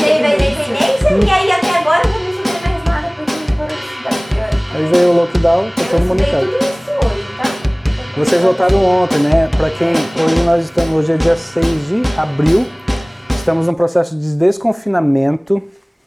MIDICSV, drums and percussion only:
0, 0, Header, 1, 2, 480
1, 0, Start_track
1, 0, Tempo, 413793
1, 464, Time_signature, 4, 2, 24, 8
1, 7665, Tempo, 418410
1, 15809, End_track
2, 0, Start_track
2, 0, Title_t, "Drums"
2, 450, Note_on_c, 9, 49, 69
2, 458, Note_on_c, 9, 36, 113
2, 566, Note_off_c, 9, 49, 0
2, 574, Note_off_c, 9, 36, 0
2, 925, Note_on_c, 9, 49, 67
2, 929, Note_on_c, 9, 38, 113
2, 941, Note_on_c, 9, 54, 103
2, 1041, Note_off_c, 9, 49, 0
2, 1045, Note_off_c, 9, 38, 0
2, 1057, Note_off_c, 9, 54, 0
2, 1173, Note_on_c, 9, 36, 90
2, 1289, Note_off_c, 9, 36, 0
2, 1408, Note_on_c, 9, 49, 62
2, 1410, Note_on_c, 9, 36, 112
2, 1524, Note_off_c, 9, 49, 0
2, 1526, Note_off_c, 9, 36, 0
2, 1881, Note_on_c, 9, 49, 70
2, 1884, Note_on_c, 9, 38, 117
2, 1901, Note_on_c, 9, 54, 104
2, 1997, Note_off_c, 9, 49, 0
2, 2000, Note_off_c, 9, 38, 0
2, 2017, Note_off_c, 9, 54, 0
2, 2360, Note_on_c, 9, 49, 71
2, 2365, Note_on_c, 9, 36, 115
2, 2476, Note_off_c, 9, 49, 0
2, 2481, Note_off_c, 9, 36, 0
2, 2839, Note_on_c, 9, 49, 66
2, 2843, Note_on_c, 9, 38, 121
2, 2857, Note_on_c, 9, 54, 121
2, 2955, Note_off_c, 9, 49, 0
2, 2959, Note_off_c, 9, 38, 0
2, 2973, Note_off_c, 9, 54, 0
2, 3084, Note_on_c, 9, 36, 93
2, 3200, Note_off_c, 9, 36, 0
2, 3318, Note_on_c, 9, 49, 59
2, 3321, Note_on_c, 9, 36, 120
2, 3434, Note_off_c, 9, 49, 0
2, 3437, Note_off_c, 9, 36, 0
2, 3797, Note_on_c, 9, 49, 64
2, 3800, Note_on_c, 9, 38, 120
2, 3807, Note_on_c, 9, 54, 93
2, 3913, Note_off_c, 9, 49, 0
2, 3916, Note_off_c, 9, 38, 0
2, 3923, Note_off_c, 9, 54, 0
2, 4041, Note_on_c, 9, 36, 102
2, 4157, Note_off_c, 9, 36, 0
2, 4283, Note_on_c, 9, 49, 65
2, 4399, Note_off_c, 9, 49, 0
2, 4766, Note_on_c, 9, 49, 65
2, 4769, Note_on_c, 9, 38, 115
2, 4770, Note_on_c, 9, 54, 103
2, 4882, Note_off_c, 9, 49, 0
2, 4885, Note_off_c, 9, 38, 0
2, 4886, Note_off_c, 9, 54, 0
2, 5004, Note_on_c, 9, 36, 97
2, 5120, Note_off_c, 9, 36, 0
2, 5239, Note_on_c, 9, 49, 64
2, 5246, Note_on_c, 9, 36, 101
2, 5355, Note_off_c, 9, 49, 0
2, 5362, Note_off_c, 9, 36, 0
2, 5723, Note_on_c, 9, 49, 71
2, 5727, Note_on_c, 9, 38, 117
2, 5728, Note_on_c, 9, 54, 96
2, 5839, Note_off_c, 9, 49, 0
2, 5843, Note_off_c, 9, 38, 0
2, 5844, Note_off_c, 9, 54, 0
2, 6201, Note_on_c, 9, 49, 74
2, 6209, Note_on_c, 9, 36, 121
2, 6317, Note_off_c, 9, 49, 0
2, 6325, Note_off_c, 9, 36, 0
2, 6691, Note_on_c, 9, 54, 104
2, 6693, Note_on_c, 9, 49, 68
2, 6696, Note_on_c, 9, 38, 105
2, 6807, Note_off_c, 9, 54, 0
2, 6809, Note_off_c, 9, 49, 0
2, 6812, Note_off_c, 9, 38, 0
2, 6933, Note_on_c, 9, 36, 91
2, 7049, Note_off_c, 9, 36, 0
2, 7171, Note_on_c, 9, 49, 68
2, 7174, Note_on_c, 9, 36, 112
2, 7287, Note_off_c, 9, 49, 0
2, 7290, Note_off_c, 9, 36, 0
2, 7662, Note_on_c, 9, 49, 64
2, 7665, Note_on_c, 9, 38, 116
2, 7674, Note_on_c, 9, 54, 84
2, 7776, Note_off_c, 9, 49, 0
2, 7780, Note_off_c, 9, 38, 0
2, 7788, Note_off_c, 9, 54, 0
2, 8137, Note_on_c, 9, 36, 116
2, 8140, Note_on_c, 9, 49, 66
2, 8251, Note_off_c, 9, 36, 0
2, 8255, Note_off_c, 9, 49, 0
2, 8616, Note_on_c, 9, 49, 62
2, 8619, Note_on_c, 9, 38, 107
2, 8628, Note_on_c, 9, 54, 96
2, 8730, Note_off_c, 9, 49, 0
2, 8734, Note_off_c, 9, 38, 0
2, 8743, Note_off_c, 9, 54, 0
2, 8857, Note_on_c, 9, 36, 95
2, 8972, Note_off_c, 9, 36, 0
2, 9094, Note_on_c, 9, 49, 67
2, 9097, Note_on_c, 9, 36, 121
2, 9209, Note_off_c, 9, 49, 0
2, 9211, Note_off_c, 9, 36, 0
2, 9570, Note_on_c, 9, 49, 71
2, 9573, Note_on_c, 9, 38, 122
2, 9584, Note_on_c, 9, 54, 94
2, 9684, Note_off_c, 9, 49, 0
2, 9688, Note_off_c, 9, 38, 0
2, 9699, Note_off_c, 9, 54, 0
2, 10057, Note_on_c, 9, 36, 123
2, 10059, Note_on_c, 9, 49, 71
2, 10172, Note_off_c, 9, 36, 0
2, 10174, Note_off_c, 9, 49, 0
2, 10528, Note_on_c, 9, 49, 68
2, 10531, Note_on_c, 9, 38, 120
2, 10535, Note_on_c, 9, 54, 97
2, 10643, Note_off_c, 9, 49, 0
2, 10646, Note_off_c, 9, 38, 0
2, 10649, Note_off_c, 9, 54, 0
2, 10776, Note_on_c, 9, 36, 92
2, 10891, Note_off_c, 9, 36, 0
2, 11012, Note_on_c, 9, 49, 64
2, 11016, Note_on_c, 9, 36, 107
2, 11127, Note_off_c, 9, 49, 0
2, 11131, Note_off_c, 9, 36, 0
2, 11489, Note_on_c, 9, 49, 68
2, 11492, Note_on_c, 9, 38, 114
2, 11504, Note_on_c, 9, 54, 93
2, 11604, Note_off_c, 9, 49, 0
2, 11607, Note_off_c, 9, 38, 0
2, 11619, Note_off_c, 9, 54, 0
2, 11738, Note_on_c, 9, 38, 61
2, 11852, Note_off_c, 9, 38, 0
2, 11863, Note_on_c, 9, 38, 107
2, 11969, Note_on_c, 9, 49, 56
2, 11972, Note_off_c, 9, 38, 0
2, 11972, Note_on_c, 9, 38, 118
2, 11975, Note_on_c, 9, 36, 120
2, 12083, Note_off_c, 9, 49, 0
2, 12087, Note_off_c, 9, 38, 0
2, 12089, Note_off_c, 9, 36, 0
2, 12451, Note_on_c, 9, 49, 56
2, 12454, Note_on_c, 9, 38, 110
2, 12456, Note_on_c, 9, 36, 108
2, 12460, Note_on_c, 9, 54, 90
2, 12565, Note_off_c, 9, 49, 0
2, 12569, Note_off_c, 9, 38, 0
2, 12571, Note_off_c, 9, 36, 0
2, 12574, Note_off_c, 9, 54, 0
2, 12934, Note_on_c, 9, 49, 60
2, 12936, Note_on_c, 9, 36, 103
2, 12937, Note_on_c, 9, 38, 108
2, 13049, Note_off_c, 9, 49, 0
2, 13051, Note_off_c, 9, 36, 0
2, 13052, Note_off_c, 9, 38, 0
2, 13419, Note_on_c, 9, 36, 123
2, 13423, Note_on_c, 9, 49, 63
2, 13427, Note_on_c, 9, 38, 112
2, 13427, Note_on_c, 9, 54, 85
2, 13534, Note_off_c, 9, 36, 0
2, 13538, Note_off_c, 9, 49, 0
2, 13541, Note_off_c, 9, 38, 0
2, 13542, Note_off_c, 9, 54, 0
2, 13898, Note_on_c, 9, 49, 68
2, 13901, Note_on_c, 9, 36, 111
2, 13901, Note_on_c, 9, 38, 121
2, 14012, Note_off_c, 9, 49, 0
2, 14015, Note_off_c, 9, 36, 0
2, 14016, Note_off_c, 9, 38, 0
2, 14376, Note_on_c, 9, 49, 59
2, 14379, Note_on_c, 9, 38, 106
2, 14381, Note_on_c, 9, 36, 107
2, 14396, Note_on_c, 9, 54, 95
2, 14490, Note_off_c, 9, 49, 0
2, 14494, Note_off_c, 9, 38, 0
2, 14495, Note_off_c, 9, 36, 0
2, 14511, Note_off_c, 9, 54, 0
2, 14862, Note_on_c, 9, 36, 106
2, 14863, Note_on_c, 9, 49, 60
2, 14867, Note_on_c, 9, 38, 104
2, 14977, Note_off_c, 9, 36, 0
2, 14978, Note_off_c, 9, 49, 0
2, 14981, Note_off_c, 9, 38, 0
2, 15341, Note_on_c, 9, 49, 59
2, 15342, Note_on_c, 9, 36, 115
2, 15344, Note_on_c, 9, 38, 106
2, 15355, Note_on_c, 9, 54, 78
2, 15455, Note_off_c, 9, 49, 0
2, 15456, Note_off_c, 9, 36, 0
2, 15459, Note_off_c, 9, 38, 0
2, 15469, Note_off_c, 9, 54, 0
2, 15809, End_track
0, 0, End_of_file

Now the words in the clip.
Teve a Independência. e aí até agora eu já não estudei mais nada, porque a gente parou de estudar. Porque Aí veio o lockdown, tá eu todo mundo em estudei tudo isso hoje, tá? Vocês assim. ontem, né? Pra quem. Hoje nós estamos. Hoje é dia 6 de abril. Estamos num processo de desconfinamento.